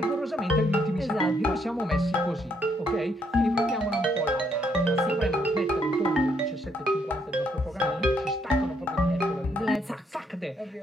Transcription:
0.00 0.73 F4 medium
0.00 0.26 A4 medium
0.00 calabash click medium
0.39 calabash click soft
0.50 0.97 D#3 medium
0.50 1.21 A#4 medium
0.50 calabash thump medium
0.74 1.44 A4 medium
0.74 calabash click medium
0.98 calabash thump medium
1.10 calabash click soft
1.20 1.68 D#4 medium
1.20 calabash click soft
1.44 2.15 G4 medium
1.44 calabash thump medium
1.44 calabash click medium
1.57 calabash click soft
1.80 calabash click soft
1.91 2.39 F3 medium
1.91 calabash thump medium
2.14 2.86 C5 medium
2.14 calabash click medium
2.39 calabash thump medium
2.51 calabash click soft
2.62 3.09 A4 medium
2.62 calabash click soft
2.86 3.57 F4 medium
2.86 calabash thump medium
2.86 calabash click medium
3.22 calabash click soft
3.34 3.81 A#3 medium
3.34 calabash thump medium
3.46 calabash click soft
3.58 3.79 F5 medium
3.58 calabash click medium
3.69 3.91 G5 medium
3.81 4.03 D#5 medium
3.81 calabash thump medium
3.81 calabash click soft
3.92 4.15 F5 medium
3.92 calabash click medium
4.04 4.51 A#4 medium
4.04 4.26 D#5 medium
4.04 calabash click soft
4.17 4.38 D5 medium
4.27 4.50 C5 medium
4.27 calabash thump medium
4.27 calabash click medium
4.40 4.61 D#5 medium
4.51 4.73 D5 medium
4.63 4.85 C5 medium
4.63 calabash click soft
4.75 5.22 F3 medium
4.75 4.97 D5 medium
4.75 calabash thump medium
4.87 5.09 A#4 medium
4.98 5.20 C5 medium
4.98 calabash click medium
5.10 5.32 A4 medium
5.21 5.43 A#4 medium
5.21 calabash thump medium
5.33 5.55 G4 medium
5.33 calabash click soft
5.45 5.67 A4 medium
5.57 5.79 F4 medium
5.69 5.91 G4 medium
5.69 calabash thump medium
5.69 calabash click medium
5.82 6.03 D#4 medium
5.93 6.15 F4 medium
5.93 calabash click soft
6.05 6.26 D#4 medium
6.05 calabash click soft
6.16 6.63 C4 medium
6.16 calabash thump medium
6.29 calabash click soft
6.39 7.10 D5 medium
6.64 calabash thump medium
6.75 calabash click soft
6.87 7.33 G4 medium
6.87 calabash click soft
7.11 calabash thump medium
7.11 calabash click medium
7.33 7.79 C5 medium
7.46 calabash click medium
7.58 calabash thump medium
7.80 8.02 C5 medium
7.80 calabash click medium
8.03 8.50 G4 medium
8.03 8.74 C5 medium
8.03 calabash thump medium
8.17 calabash click medium
8.27 8.97 G5 medium
8.50 8.97 C4 medium
8.50 9.21 D5 medium
8.50 calabash thump medium
8.50 calabash click medium
8.87 calabash click medium
8.98 9.44 F3 medium
8.98 calabash thump medium
9.20 9.75 G4 medium
9.20 calabash click medium
9.44 calabash thump medium
9.56 calabash click medium
9.68 9.75 C4 medium
9.68 calabash click soft

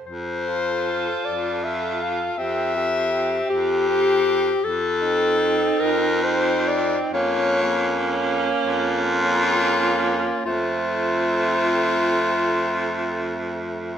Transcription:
0.05 1.11 F2 medium
0.05 1.27 C5 loud
0.45 1.61 F4 medium
0.45 1.61 A4 medium
1.25 2.26 F2 medium
1.25 1.66 D5 loud
1.62 2.37 F4 medium
1.62 2.37 A4 medium
1.62 2.04 E5 loud
2.03 2.40 F5 loud
2.38 3.37 F2 medium
2.38 2.75 C4 medium
2.38 2.75 G4 medium
2.38 3.49 E5 loud
2.76 3.86 C4 medium
2.76 3.86 G4 medium
3.50 4.50 F2 medium
3.50 4.66 G4 loud
3.87 4.61 C4 medium
3.87 4.61 G4 medium
4.63 5.66 F2 medium
4.63 5.82 A4 loud
4.99 6.20 C4 medium
4.99 6.21 D#4 medium
5.80 6.96 F2 loud
5.80 6.26 A#4 loud
6.23 7.11 C4 medium
6.23 7.11 D#4 medium
6.23 6.69 C5 loud
6.68 7.00 D5 loud
7.12 8.47 F2 loud
7.12 7.61 A#3 medium
7.12 7.61 C#4 medium
7.12 8.26 C#5 loud
7.62 9.19 A#3 medium
7.62 9.19 C#4 loud
8.66 10.25 F2 loud
8.66 10.42 F4 loud
9.22 10.43 A#3 medium
9.22 10.44 C#4 medium
10.46 13.97 F2 medium
10.46 13.97 A3 medium
10.46 13.97 C4 medium
10.46 13.97 F4 loud

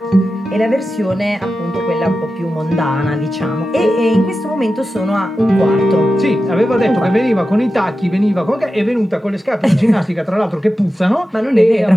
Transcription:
0.00 1.40 A#3 soft
0.00 1.07 A#4 medium
0.12 0.69 G3 medium
0.45 1.04 D#4 soft
1.10 1.66 C3 medium
1.42 3.39 A#3 medium
1.74 3.06 A#4 soft
2.05 2.63 G3 medium
2.71 4.95 D#4 medium
3.03 3.67 C3 medium
3.40 5.58 A#3 medium
3.76 5.34 A#4 soft
4.14 4.87 G3 medium
4.96 5.34 D#4 soft
5.39 8.89 C3 soft
5.49 8.99 G3 soft
5.59 6.72 A#3 soft
5.69 9.19 D#4 soft
5.79 6.72 A#4 soft
6.72 9.80 A#4 medium
6.78 9.86 G5 medium

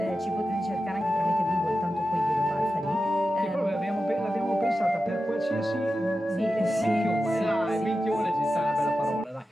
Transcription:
0.00 0.29 A3 soft
0.00 0.15 C#4 soft
0.00 0.11 E5 medium
0.06 1.45 F2 medium
0.06 0.52 F4 soft
0.06 1.03 G5 medium
0.29 0.76 A3 soft
0.53 1.45 F4 soft
0.77 1.22 A3 soft
1.01 2.36 G3 soft
1.01 1.92 A5 medium
1.23 1.68 A3 soft
1.46 2.92 F2 soft
1.46 1.89 F4 soft
1.69 2.12 A3 soft
1.90 2.82 F4 soft
1.90 2.79 A5 medium
2.13 2.58 A3 soft
2.37 2.83 G3 soft
2.59 2.92 A3 soft
2.83 4.17 G3 medium
2.83 3.27 G4 medium
2.83 3.43 A#5 medium
3.05 3.50 D4 soft
3.28 4.17 G4 soft
3.51 3.95 D4 soft
3.73 5.05 A#3 soft
3.73 4.64 G5 medium
3.96 4.40 D4 soft
4.18 5.60 G3 medium
4.18 4.61 G4 soft
4.41 4.83 D4 soft
4.62 5.50 G4 soft
4.62 5.06 F5 medium
4.85 5.27 D4 soft
5.06 5.59 A#3 soft
5.06 6.40 C#5 medium
5.28 5.59 D4 soft
5.50 6.80 A2 medium
5.50 5.92 E4 medium
5.73 6.16 C#4 soft
5.94 6.82 E4 soft
6.17 6.58 C#4 soft
6.39 7.67 A3 soft
6.39 6.83 E5 medium
6.59 7.03 C#4 soft
6.81 8.20 A2 medium
6.81 7.28 F5 medium
7.04 7.44 C#4 soft
7.24 8.12 E4 soft
7.24 7.69 E5 medium
7.45 7.89 C#4 soft
7.67 9.00 A3 soft
7.67 8.13 G5 medium
7.90 8.21 C#4 soft
8.12 9.24 D2 medium
8.12 8.56 F4 medium
8.12 9.24 A5 medium
8.33 8.78 D4 soft
8.57 9.24 F4 soft
8.78 9.24 D4 soft
9.00 9.24 A3 soft

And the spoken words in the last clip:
eh, ci potete cercare anche tramite Google, tanto poi vi rimbalza lì. Sì, Ehm, proprio abbiamo pe- l'abbiamo pensata per qualsiasi mm, Sì, minchione, sì, minchione, sì, dai, sì, minchione sì, ci sta sì, una bella sì, parola, dai.